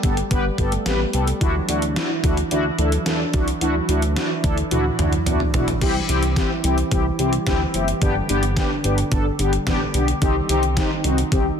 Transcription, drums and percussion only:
0.03 kick medium
0.03 closed hi-hat medium
0.17 closed hi-hat medium
0.31 kick medium
0.31 closed hi-hat medium
0.58 kick medium
0.58 closed hi-hat medium
0.72 closed hi-hat medium
0.86 snare loud
0.86 closed hi-hat medium
1.13 closed hi-hat medium
1.27 closed hi-hat medium
1.41 kick loud
1.41 closed hi-hat medium
1.69 closed hi-hat medium
1.82 closed hi-hat soft
1.96 snare loud
1.96 closed hi-hat medium
2.24 kick medium
2.24 closed hi-hat medium
2.37 closed hi-hat medium
2.51 closed hi-hat medium
2.79 closed hi-hat medium
2.92 closed hi-hat medium
3.06 snare loud
3.06 closed hi-hat medium
3.34 kick medium
3.34 closed hi-hat medium
3.48 closed hi-hat medium
3.61 closed hi-hat medium
3.89 closed hi-hat medium
4.02 closed hi-hat soft
4.16 snare loud
4.16 closed hi-hat medium
4.44 kick medium
4.44 closed hi-hat medium
4.58 closed hi-hat soft
4.71 closed hi-hat medium
4.71 high tom medium
4.99 closed hi-hat medium
4.99 mid tom medium
5.13 closed hi-hat medium
5.26 closed hi-hat medium
5.26 mid tom medium
5.40 mid tom medium
5.54 closed hi-hat medium
5.54 floor tom medium
5.68 closed hi-hat medium
5.68 floor tom medium
5.81 kick loud
5.81 closed hi-hat medium
5.81 crash medium
6.09 closed hi-hat medium
6.23 closed hi-hat soft
6.36 kick loud
6.36 snare loud
6.36 closed hi-hat medium
6.64 closed hi-hat medium
6.78 closed hi-hat medium
6.91 kick loud
6.91 closed hi-hat medium
7.19 closed hi-hat medium
7.33 closed hi-hat medium
7.47 kick loud
7.47 snare loud
7.47 closed hi-hat medium
7.74 closed hi-hat medium
7.88 closed hi-hat medium
8.02 kick loud
8.02 closed hi-hat medium
8.29 closed hi-hat medium
8.43 closed hi-hat soft
8.57 kick loud
8.57 snare loud
8.57 closed hi-hat medium
8.84 closed hi-hat medium
8.98 closed hi-hat medium
9.12 kick loud
9.12 closed hi-hat medium
9.39 closed hi-hat medium
9.53 closed hi-hat medium
9.67 kick loud
9.67 snare loud
9.67 closed hi-hat medium
9.94 closed hi-hat medium
10.08 closed hi-hat medium
10.22 kick loud
10.22 closed hi-hat medium
10.49 closed hi-hat medium
10.63 closed hi-hat soft
10.77 kick loud
10.77 snare loud
10.77 closed hi-hat medium
11.04 closed hi-hat medium
11.18 closed hi-hat medium
11.32 kick loud
11.32 closed hi-hat medium

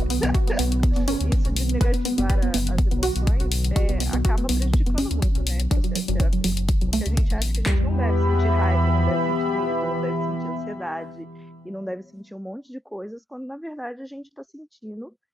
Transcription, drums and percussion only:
0.10 open hi-hat loud
0.23 closed hi-hat soft
0.34 kick loud
0.34 closed hi-hat medium
0.47 closed hi-hat soft
0.59 open hi-hat loud
0.72 closed hi-hat soft
0.83 kick loud
0.83 closed hi-hat medium
0.96 closed hi-hat soft
1.08 open hi-hat loud
1.21 closed hi-hat soft
1.32 kick loud
1.32 closed hi-hat medium
1.45 closed hi-hat soft
1.57 open hi-hat loud
1.69 closed hi-hat soft
1.81 kick loud
1.81 closed hi-hat medium
1.94 closed hi-hat soft
2.05 open hi-hat medium
2.18 closed hi-hat soft
2.30 kick loud
2.30 closed hi-hat medium
2.42 closed hi-hat soft
2.54 open hi-hat loud
2.67 closed hi-hat soft
2.78 kick loud
2.78 closed hi-hat medium
2.91 closed hi-hat soft
3.03 open hi-hat loud
3.16 closed hi-hat soft
3.27 kick loud
3.27 closed hi-hat medium
3.40 closed hi-hat soft
3.52 open hi-hat loud
3.64 closed hi-hat soft
3.76 kick loud
3.76 closed hi-hat medium
3.89 closed hi-hat soft
4.00 open hi-hat medium
4.13 closed hi-hat soft
4.25 kick medium
4.25 closed hi-hat medium
4.38 closed hi-hat soft
4.49 open hi-hat medium
4.62 closed hi-hat soft
4.73 kick loud
4.73 closed hi-hat medium
4.86 closed hi-hat soft
4.98 open hi-hat medium
5.11 closed hi-hat soft
5.22 kick medium
5.22 closed hi-hat medium
5.35 closed hi-hat soft
5.47 open hi-hat loud
5.60 closed hi-hat soft
5.71 kick loud
5.71 closed hi-hat medium
5.84 closed hi-hat soft
5.95 open hi-hat medium
6.08 closed hi-hat soft
6.20 kick medium
6.20 closed hi-hat medium
6.33 closed hi-hat soft
6.44 open hi-hat loud
6.57 closed hi-hat soft
6.69 kick loud
6.69 closed hi-hat medium
6.81 closed hi-hat soft
6.93 open hi-hat medium
7.06 closed hi-hat soft
7.17 kick medium
7.17 closed hi-hat medium
7.30 closed hi-hat soft
7.42 open hi-hat loud
7.55 closed hi-hat soft
7.66 kick loud
7.66 clap medium

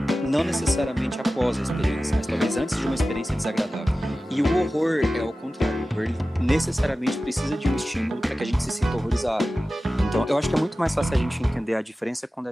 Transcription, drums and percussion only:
0.09 snare loud
0.09 clap medium
0.09 closed hi-hat medium
0.38 open hi-hat medium
0.67 kick medium
0.67 closed hi-hat medium
0.97 closed hi-hat medium
1.12 closed hi-hat soft
1.25 snare loud
1.25 clap medium
1.25 closed hi-hat loud
1.54 closed hi-hat medium
1.84 kick loud
1.84 closed hi-hat medium
2.13 kick medium
2.13 closed hi-hat medium
2.42 snare loud
2.42 clap loud
2.42 closed hi-hat loud
2.71 open hi-hat medium
2.99 kick medium
2.99 closed hi-hat loud
3.29 closed hi-hat medium
3.44 closed hi-hat soft
3.57 snare loud
3.57 clap medium
3.57 closed hi-hat loud
3.87 kick loud
3.87 closed hi-hat medium
4.45 kick loud
4.45 snare loud
4.45 crash medium
5.03 kick loud
5.03 snare loud
5.61 kick loud
5.61 snare loud
5.61 crash medium
5.91 mid tom loud
6.06 floor tom loud
6.20 floor tom loud
6.36 floor tom loud
6.49 kick loud
6.49 closed hi-hat medium
6.65 closed hi-hat medium
6.78 kick medium
6.78 closed hi-hat medium
7.07 snare loud
7.07 clap loud
7.07 closed hi-hat loud
7.37 open hi-hat medium
7.66 kick medium
7.66 closed hi-hat loud
7.95 closed hi-hat medium
8.23 snare loud
8.23 clap loud
8.23 closed hi-hat loud
8.53 kick medium
8.53 closed hi-hat medium
8.82 kick loud
8.82 closed hi-hat medium
8.98 closed hi-hat medium
9.11 kick loud
9.11 closed hi-hat medium
9.40 snare loud
9.40 clap loud
9.40 closed hi-hat loud
9.69 open hi-hat medium
9.98 kick medium
9.98 closed hi-hat medium
10.28 closed hi-hat medium
10.44 closed hi-hat soft
10.56 snare loud
10.56 clap medium
10.56 closed hi-hat loud
10.85 closed hi-hat medium
11.14 kick loud
11.14 closed hi-hat medium
11.31 closed hi-hat medium
11.44 kick medium
11.44 closed hi-hat medium

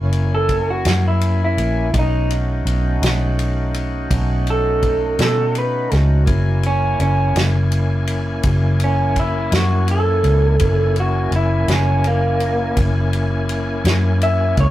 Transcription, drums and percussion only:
0.12 ride soft
0.49 kick medium
0.49 ride medium
0.85 snare loud
0.85 ride medium
1.21 ride medium
1.58 ride medium
1.94 kick medium
1.94 ride medium
2.30 ride medium
2.67 ride medium
3.03 snare loud
3.03 ride medium
3.39 ride medium
3.74 ride medium
4.11 kick loud
4.11 ride medium
4.47 ride medium
4.82 kick medium
4.82 ride medium
5.19 snare loud
5.19 ride medium
5.55 ride medium
5.91 snare soft
5.91 ride medium
6.27 kick loud
6.27 ride medium
6.63 ride medium
7.00 ride medium
7.36 snare loud
7.36 ride medium
7.72 ride medium
8.07 ride medium
8.43 kick loud
8.43 ride medium
8.80 ride medium
9.16 kick medium
9.16 ride medium
9.52 snare loud
9.52 ride medium
9.88 ride medium
10.24 ride medium
10.59 kick loud
10.59 ride medium
10.96 ride medium
11.32 ride medium
11.68 snare loud
11.68 ride medium
12.04 ride medium
12.40 ride medium
12.77 kick loud
12.77 ride medium
13.13 ride medium
13.49 ride medium
13.85 snare loud
13.85 ride medium
14.21 ride medium
14.57 kick medium
14.57 ride medium

